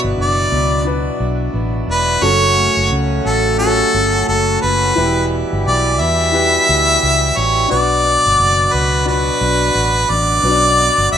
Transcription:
Already playing: B2 F#3 B3 D4 E4 F#4 B4 D5
0.04 G1
0.16 F#1 D4
0.22 D5
0.52 C#2 B3
0.84 D4 F#4 B4
1.19 B1 D4
1.53 A1 B3
1.88 E1 D4 B4
2.21 F#1 F#2 A2 C#3 C#4 F#4 A4 C#5
2.55 A3
2.77 F#1
2.90 C#2 C#4
3.24 A1 A3 A4
3.58 C#4 F#4 G4 A4
3.67 A4
3.93 G1 C#4
4.26 F#1 A3 A4
4.62 F#1 C#4 B4
4.95 E1 B2 E3 G3 E4 G4 B4
5.31 B3
5.53 G1
5.65 B1 E4 D5
5.99 E2 B3 E5
6.32 E4 G4 B4
6.69 D2 E4
7.03 C#2 B3
7.37 A1 E4 C#5
7.68 B1 B2 D4 F#4 B4 D5
7.73 F#3 D4 F#4
8.07 B3
8.26 G1
8.40 F#1 D4
8.73 C#2 B3 B4
9.05 D4 F#4 B4
9.10 F#4
9.41 B1 D4
9.75 A1 B3
10.10 A1 D4 D5
10.42 B1 B2 C#4 F#4 B4
10.49 D4
10.80 B3
10.98 G1
11.12 F#1 D4 E5

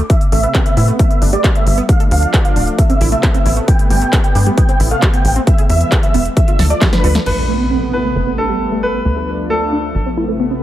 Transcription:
0.10 C3 A3 B3 E5, kick, closed hi-hat
0.21 closed hi-hat
0.32 A1 A3 E5, open hi-hat
0.43 B3, closed hi-hat
0.55 C4, kick, clap, closed hi-hat
0.66 E5, closed hi-hat
0.77 A2 E4, open hi-hat
0.88 A3, closed hi-hat
0.99 G3 A3 E5, kick, closed hi-hat
1.11 B3, closed hi-hat
1.22 G1 D4, open hi-hat
1.33 G3 D5, closed hi-hat
1.44 kick, clap, closed hi-hat
1.55 A3 E5, closed hi-hat
1.67 G1, open hi-hat
1.78 B3, closed hi-hat
1.89 F3 D4 F5, kick, closed hi-hat
2.00 A4, closed hi-hat
2.11 D2 F5, open hi-hat
2.23 closed hi-hat
2.34 A3, kick, clap, closed hi-hat
2.45 F5, closed hi-hat
2.56 D1 D4, open hi-hat
2.67 closed hi-hat
2.78 C3 B3 E5, kick, closed hi-hat
2.90 C4, closed hi-hat
3.01 A1 E4, open hi-hat
3.12 A3 E5, closed hi-hat
3.23 B3, kick, clap, closed hi-hat
3.34 C4 E5, closed hi-hat
3.46 A1 E4, open hi-hat
3.57 A3, closed hi-hat
3.68 G3 G5, kick, closed hi-hat
3.79 closed hi-hat
3.90 G1 G3 G5, open hi-hat
4.02 A3, closed hi-hat
4.13 B3, kick, clap, closed hi-hat
4.24 G5, closed hi-hat
4.35 G2 D4, open hi-hat
4.46 G3, closed hi-hat
4.57 C3 B3 G5, kick, closed hi-hat
4.69 C4, closed hi-hat
4.80 A1 E4, open hi-hat
4.91 A3 F5, closed hi-hat
5.02 kick, clap, closed hi-hat
5.13 B3 G5, closed hi-hat
5.25 A1, open hi-hat
5.36 C4, closed hi-hat
5.47 E3 G#3 E5, kick, closed hi-hat
5.58 G#4, closed hi-hat
5.70 E2 E5, open hi-hat
5.81 closed hi-hat
5.92 G#3, kick, clap, closed hi-hat
6.03 E5, closed hi-hat
6.14 E1 B3, open hi-hat
6.25 closed hi-hat
6.37 F3 A3 D4 E5, kick, closed hi-hat
6.48 F4, closed hi-hat
6.59 D2 A4, snare, open hi-hat
6.70 A3 D5, closed hi-hat
6.81 D4, kick, snare, clap, closed hi-hat
6.93 F4 B4, snare, closed hi-hat
7.04 D2 A4, open hi-hat
7.15 A3, snare, closed hi-hat
7.26 A1 C3 A3 B3 B4, crash, impact
7.49 A3
7.60 B3
7.71 C4
7.93 E4 B4
8.05 A3
8.16 G1 G3 A3
8.27 B3
8.38 D4 A4
8.49 G3
8.72 A3
8.83 B4
8.94 B3
9.05 D2 F3 D4
9.17 A4
9.50 A3 A4
9.73 D4
9.95 A1 C3 B3
10.06 C4
10.17 E4
10.29 A3
10.40 B3
10.51 C4

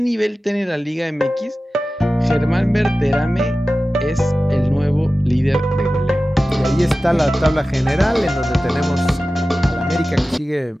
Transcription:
1.21 C5
1.75 D5
2.00 A#1 D4 F4 A#4
2.30 F5
2.85 G5
3.13 F5
3.39 D5
3.68 C5
3.95 D5
4.17 G1 D4 G4 B4
5.54 B4
5.63 B4
5.71 B4
5.78 B4
5.85 B4
5.94 B4
6.09 C5
6.37 C2 E4 G4 C5, kick, closed hi-hat
6.51 cross-stick
6.64 E5, closed hi-hat
6.79 closed hi-hat
6.91 G5, kick, cross-stick, closed hi-hat
7.19 closed hi-hat
7.28 E5
7.33 cross-stick, closed hi-hat
7.44 E5, kick, closed hi-hat
7.74 closed hi-hat
7.87 G5, closed hi-hat
8.00 E4 G4 C5, kick, closed hi-hat
8.15 cross-stick
8.27 F5, closed hi-hat
8.36 F5
8.43 F5, closed hi-hat
8.52 F2 F4 A4 C5 F5, kick, closed hi-hat
8.58 F5
8.67 F5, cross-stick
8.75 F5
8.82 F5, closed hi-hat
8.90 F5
8.96 F5, closed hi-hat
9.05 F5, kick, cross-stick, closed hi-hat
9.12 F5
9.20 F5
9.28 F5
9.35 F5, closed hi-hat
9.43 F5
9.50 F5, cross-stick, closed hi-hat
9.57 F5
9.63 F5, kick, closed hi-hat
9.72 F5
9.81 F5
9.87 F5, closed hi-hat
9.96 F5
10.04 closed hi-hat
10.17 kick, snare
10.32 snare

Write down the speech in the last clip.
nivel tiene la Liga MX, Germán Berterame es el nuevo líder de goleo. Y ahí está la tabla general en donde tenemos al América que sigue